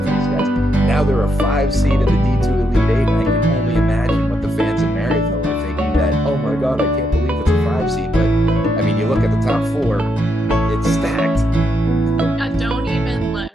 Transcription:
<<
  \new Staff \with { instrumentName = "Clean electric guitar" } { \time 4/4 \key a \major \tempo 4 = 89 r8 b'16 r4 r16 d''16 r8 cis''16 b'8. r16 | r8 b'16 r4 r16 cis''16 r8 a'16 r8 a'16 r16 | r8 cis''16 r4 r16 d''16 r8 b'16 a8. r16 | r8 b'16 r4 r16 cis''16 r8 a'16 r8 a'16 r16 |
r8 cis''16 r4 r16 e''16 r8 b'16 a'8. r16 | }
  \new Staff \with { instrumentName = "Grand piano" } { \time 4/4 \key a \major <g b b'>8 <g b d' b'>2 r4. | <a cis' e' cis''>8 <a e' cis''>2 r4. | <a d' fis' d''>8 <a fis' fis''>2 r4. | <a cis' e' cis''>8 <a e' c'' cis''>2 r4 <a cis' e' cis''>8~ |
<a cis' e' cis''>8 <a cis' e' e''>2 r4. | }
  \new Staff \with { instrumentName = "Upright piano" } { \time 4/4 \key a \major b2 d'4 g'8 fis'8 | e'8. d'8. e'8 cis'8. e'8. d'8~ | d'8. d'8. cis'8 d'4 gis'8 fis'8 | e'8. d'8. e'8 cis'2 |
cis'4. b8 cis'4. r8 | }
  \new Staff \with { instrumentName = "Steel-string acoustic guitar" } { \time 4/4 \key a \major <g, d g b d' g'>8 <g b d' g'>8 <g, d g b d' g'>4 <g b d' g'>8 <g b d' g'>8 <g, d g b d' g'>8 <g b d'>8 | <a, e a cis' e'>8 <a cis' e'>8 <a, e a e'>4 <e a cis' e'>8 <a cis' e'>8 <a, e a cis' e'>8 <a e'>8 | <d a d' fis'>8 <a d' fis'>8 <d a fis'>4 <d a d' fis'>8 <a d' fis'>8 <d a d' fis'>8 <a d' fis'>8 | <a, e a cis' e'>8 <a cis' e'>8 <a, e a e'>4 <e a cis' e'>8 <a cis' e'>8 <a, e a cis' e'>8 <a cis' e'>8 |
<a, e a cis' e'>8 <a cis' e'>8 <a, e a cis' e'>4 <e a cis' e'>8 <a cis' e'>8 <a, e a cis' e'>8 <a cis' e'>8 | }
  \new Staff \with { instrumentName = "Upright bass" } { \clef bass \time 4/4 \key a \major g,,8 r16 g,,4.~ g,,16 g,,8 a,,8 e,,8 | a,,8. a,,8. a,,4 a,,4. | d,8. d,4.~ d,16 d,8 e,8 e,,8 | a,,8. a,,8. a,,4 a,,4 a,,8~ |
a,,8 r16 a,,4.~ a,,16 a,,8 b,,8 e,,8 | }
>>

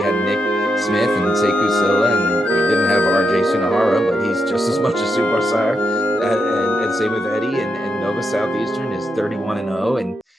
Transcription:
<<
  \new Staff \with { instrumentName = "Flute" } { \time 6/8 \key f \minor \tempo 4. = 48 c'''4 des'''8 ees'''4 f'''8 | g'''4. r4. | c'''4 f'''8 ees'''4 des'''8 | c'''2~ c'''8 r8 | }
  \new Staff \with { instrumentName = "Oboe" } { \time 6/8 \key f \minor c''4. f''4. | ees''4. des''8 f''8 ees''8 | f''4 r8 ges''4. | aes''2~ aes''16 r8. | }
  \new Staff \with { instrumentName = "Clarinet" } { \time 6/8 \key f \minor f'16 aes'16 f'16 aes'16 f'16 aes'16 f'16 aes'16 f'16 aes'16 f'16 aes'16 | g'16 bes'16 g'16 bes'16 g'16 bes'16 g'16 bes'16 g'16 bes'16 g'16 bes'16 | f'16 aes'16 f'16 aes'16 f'16 aes'16 ges'16 bes'16 ges'16 bes'16 ges'16 bes'16 | f'16 aes'16 f'16 aes'16 f'16 aes'16 e'16 g'16 e'16 g'16 e'16 g'16 | }
  \new Staff \with { instrumentName = "French horn" } { \time 6/8 \key f \minor aes16 c'16 aes16 c'16 aes16 c'16 aes16 c'16 aes16 c'16 aes16 c'16 | bes16 des'16 bes16 des'16 bes16 des'16 bes16 des'16 bes16 des'16 bes16 des'16 | aes16 c'16 aes16 c'16 aes16 c'16 bes16 des'16 bes16 des'16 bes16 des'16 | f16 aes16 f16 aes16 f16 aes16 e8 g8 bes8 | }
  \new Staff \with { instrumentName = "Bassoon" } { \clef bass \time 6/8 \key f \minor aes,2. | bes,2. | aes,4. bes,4 r8 | c2~ c8 r8 | }
>>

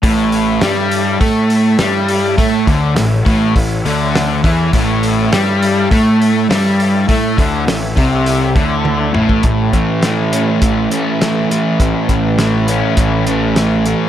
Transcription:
<<
  \new Staff \with { instrumentName = "Tonewheel organ" } { \time 4/4 \key a \major \tempo 4 = 102 <e' a' cis'' e''>1 | <a' cis'' e''>1 | <e' a' cis'' e''>1 | <e' a' cis'' e''>1 |
r1 | r1 | }
  \new Staff \with { instrumentName = "Distorted electric guitar" } { \clef bass \time 4/4 \key a \major a,4 g4 a4 g4 | a8 d8 a,8 a,8 a,8 d4 e8 | a,4 g4 a4 g4 | a8 d8 a,8 c4 d4 a,8 |
a,8 e8 a8 cis'8 e8 a8 e8 a8 | a,8 e8 a8 cis'8 e8 a8 e8 a8 | }
  \new Staff \with { instrumentName = "Overdriven electric guitar" } { \clef bass \time 4/4 \key a \major a,4 g4 a4 g4 | a8 d8 a,8 a,8 a,8 d4 e8 | a,4 g4 a4 g4 | a8 d8 a,8 c4 d4 a,8 |
a,8 e8 e8 a8 e8 cis'8 a8 e8 | a,8 e8 e8 a8 e8 cis'8 a8 e8 | }
  \new Staff \with { instrumentName = "Picked electric bass" } { \clef bass \time 4/4 \key a \major a,,4 g,4 a,4 g,4 | a,8 d,8 a,,8 a,,8 a,,8 d,4 e,8 | a,,4 g,4 a,4 g,4 | a,8 d,8 a,,8 c,4 d,4 a,,8 |
a,,8 a,4. a,,8 r4. | a,,16 r16 a,,4. a,,2 | }
  \new DrumStaff \with { instrumentName = "Drums" } \drummode { \time 4/4 <hho bd>8 hho8 <hho sn>8 hho8 <hho bd>8 hho8 <hho sn>8 hho8 | <hho bd>8 <hho bd>8 <hho sn>8 <hho bd>8 <hho bd>8 hho8 <hho sn>8 <hho bd>8 | <hho bd>8 hho8 <hho sn>8 hho8 <hho bd>8 hho8 <hho sn>8 hho8 | <hho bd>8 <hho bd>8 <hho sn>8 <hho bd>8 hho8 <hho bd>8 tommh8 toml16 bd16 |
<hh bd>8 <hh bd>8 <hh sn>8 hh8 <hh bd>8 hh8 <hh sn>8 hh8 | <hh bd>8 <hh bd>8 <hh sn>8 hh8 <hh bd>8 hh8 <hh sn>8 hh8 | }
>>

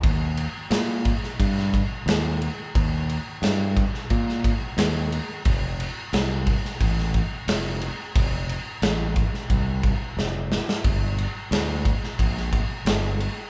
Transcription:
<<
  \new Staff \with { instrumentName = "Fingered electric bass" } { \clef bass \time 4/4 \key ees \lydian \tempo 4 = 89 ees,4 bes,4 g,4 ees,4 | ees,4 g,4 bes,4 ees,4 | f,,4 c,4 a,,4 f,,4 | f,,4 a,,4 c,4 f,,4 |
g,,4 d,4 bes,,4 g,,4 | }
  \new DrumStaff \with { instrumentName = "Drums" } \drummode { \time 4/4 <cymc bd>8 cymc8 <cymc sn>8 <cymc bd>16 sn16 <cymc bd>16 sn16 <cymc bd>8 <cymc sn>8 cymc8 | <cymc bd>8 cymc8 <cymc sn>8 <cymc bd>16 sn16 <cymc bd>16 sn16 <cymc bd>8 <cymc sn>8 cymc8 | <cymc bd>8 cymc8 <cymc sn>8 <cymc bd>16 sn16 <cymc bd>16 sn16 <cymc bd>8 <cymc sn>8 cymc8 | <cymc bd>8 cymc8 <cymc sn>8 <cymc bd>16 sn16 <cymc bd>8 <cymc bd>8 sn8 sn16 sn16 |
<cymc bd>8 cymc8 <cymc sn>8 <cymc bd>16 sn16 <cymc bd>16 sn16 <cymc bd>8 <cymc sn>8 cymc8 | }
>>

